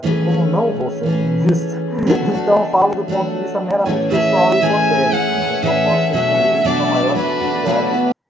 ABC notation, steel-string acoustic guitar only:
X:1
M:4/4
L:1/8
Q:"Swing 16ths" 1/4=118
K:A
V:1 name="Steel-string acoustic guitar"
[A,,E,A,CG] [A,CG]3 [E,A,CG]4 | [B,,F,A,DF] [A,DF]3 [F,A,DF]3 [A,,E,A,CG] | [A,,E,A,CG] [A,CG] [A,,E,A,CG]2 [E,A,CG] [A,CG] [A,,E,A,CG] [A,CG] | [B,,F,A,DF] [A,DF] [B,,F,A,DF]2 [F,A,DF] [A,DF] [B,,F,A,DF] [A,B,F] |]